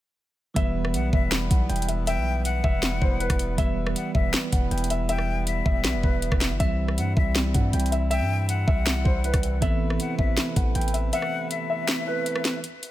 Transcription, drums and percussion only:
0.56 kick, closed hi-hat
0.85 cross-stick
0.94 closed hi-hat
1.13 kick
1.32 snare, closed hi-hat
1.51 kick, closed hi-hat
1.70 closed hi-hat
1.76 closed hi-hat
1.82 closed hi-hat
1.89 closed hi-hat
2.07 closed hi-hat
2.45 closed hi-hat
2.64 kick
2.83 snare, closed hi-hat
3.02 kick
3.20 closed hi-hat
3.30 kick, cross-stick, closed hi-hat
3.39 closed hi-hat
3.58 kick, closed hi-hat
3.87 cross-stick
3.96 closed hi-hat
4.15 kick
4.34 snare, closed hi-hat
4.53 kick, closed hi-hat
4.71 closed hi-hat
4.78 closed hi-hat
4.84 closed hi-hat
4.90 closed hi-hat
5.09 closed hi-hat
5.18 cross-stick
5.47 closed hi-hat
5.66 kick
5.84 snare, closed hi-hat
6.03 kick
6.22 closed hi-hat
6.32 kick, cross-stick
6.41 snare, closed hi-hat
6.60 kick, closed hi-hat
6.88 cross-stick
6.98 closed hi-hat
7.17 kick
7.35 snare, closed hi-hat
7.54 kick, closed hi-hat
7.73 closed hi-hat
7.80 closed hi-hat
7.86 closed hi-hat
7.92 closed hi-hat
8.11 closed hi-hat
8.49 closed hi-hat
8.68 kick
8.86 snare, closed hi-hat
9.05 kick
9.24 closed hi-hat
9.34 kick, cross-stick, closed hi-hat
9.43 closed hi-hat
9.62 kick, closed hi-hat
9.90 cross-stick
10.00 closed hi-hat
10.19 kick
10.37 snare, closed hi-hat
10.56 kick, closed hi-hat
10.75 closed hi-hat
10.81 closed hi-hat
10.88 closed hi-hat
10.94 closed hi-hat
11.13 closed hi-hat
11.22 cross-stick
11.51 closed hi-hat
11.88 snare, closed hi-hat
12.26 closed hi-hat
12.36 cross-stick
12.45 snare, closed hi-hat
12.64 closed hi-hat
12.83 closed hi-hat

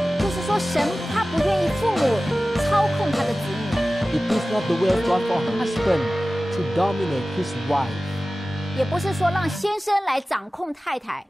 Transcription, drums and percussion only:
0.19 kick, open hi-hat
0.78 snare, open hi-hat
1.38 kick, open hi-hat
1.67 kick
1.96 snare, open hi-hat
2.55 kick, open hi-hat
3.13 snare, open hi-hat
3.71 kick, open hi-hat
4.02 kick
4.30 snare, open hi-hat
4.89 kick, snare
5.03 snare
5.34 high tom
5.47 mid tom
5.76 kick, crash

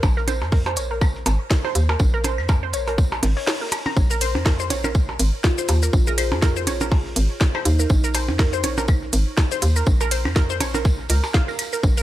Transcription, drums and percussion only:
0.03 kick, tambourine, percussion blips
0.17 snare
0.28 closed hi-hat, tambourine, percussion blips
0.42 snare, percussion blips
0.52 kick, snare, open hi-hat
0.66 closed hi-hat, percussion blips
0.76 closed hi-hat, tambourine
1.01 kick, tambourine, claves, percussion blips
1.15 snare
1.26 closed hi-hat, tambourine, percussion blips
1.50 kick, snare, tambourine
1.65 snare, percussion blips
1.75 closed hi-hat, tambourine
1.89 snare, percussion blips
1.99 kick, tambourine
2.24 closed hi-hat, tambourine, percussion blips
2.38 snare, claves
2.48 kick, snare, tambourine, percussion blips
2.73 closed hi-hat, tambourine
2.87 closed hi-hat, percussion blips
2.98 kick, tambourine
3.12 snare, percussion blips
3.23 snare, closed hi-hat, open hi-hat, percussion blips
3.37 snare, open hi-hat
3.47 snare, open hi-hat, percussion blips
3.54 snare, open hi-hat
3.61 snare, open hi-hat
3.67 snare, open hi-hat
3.71 closed hi-hat, tambourine, claves, percussion blips
3.85 snare, percussion blips
3.97 kick, tambourine
4.10 snare, shaker
4.21 closed hi-hat, ride, tambourine, shaker
4.35 snare, percussion blips
4.45 kick, snare, open hi-hat, percussion blips
4.60 closed hi-hat, shaker
4.70 closed hi-hat, ride, tambourine, percussion blips
4.84 percussion blips, claves, shaker
4.95 kick, tambourine
5.09 snare, percussion blips
5.19 closed hi-hat, ride, tambourine, shaker
5.44 kick, snare, tambourine
5.58 snare, shaker
5.68 closed hi-hat, ride, tambourine, percussion blips
5.83 snare, shaker
5.93 kick, tambourine
6.07 shaker
6.18 closed hi-hat, ride, tambourine, claves
6.32 snare, percussion blips
6.42 kick, snare, tambourine
6.56 shaker
6.67 closed hi-hat, ride, tambourine, percussion blips
6.80 closed hi-hat, percussion blips, shaker
6.91 kick, snare, open hi-hat, percussion blips
7.05 snare
7.16 closed hi-hat, ride, tambourine
7.40 kick, snare, tambourine
7.55 snare, claves, percussion blips
7.65 closed hi-hat, ride, tambourine
7.79 snare, shaker
7.89 kick, tambourine
8.04 snare, shaker
8.14 closed hi-hat, ride, tambourine, percussion blips, shaker
8.28 snare, percussion blips
8.39 kick, snare, open hi-hat
8.53 closed hi-hat, shaker
8.63 closed hi-hat, ride, tambourine, percussion blips
8.78 percussion blips, shaker
8.88 kick, tambourine, claves
9.02 snare
9.13 closed hi-hat, ride, tambourine, shaker
9.37 kick, snare, tambourine, percussion blips
9.51 snare, shaker
9.62 closed hi-hat, ride, tambourine
9.76 snare, shaker
9.86 kick, tambourine
10.01 percussion blips, shaker
10.11 closed hi-hat, ride, tambourine
10.25 snare, percussion blips, claves
10.36 kick, snare, tambourine
10.50 shaker
10.60 closed hi-hat, ride, tambourine, percussion blips
10.74 closed hi-hat, percussion blips, shaker
10.85 kick, snare, tambourine
10.99 snare
11.09 closed hi-hat, ride, tambourine
11.23 snare, tambourine, percussion blips
11.34 kick, snare
11.48 tambourine
11.59 closed hi-hat, ride, tambourine, claves
11.73 snare, shaker
11.83 kick, tambourine
11.97 snare, shaker

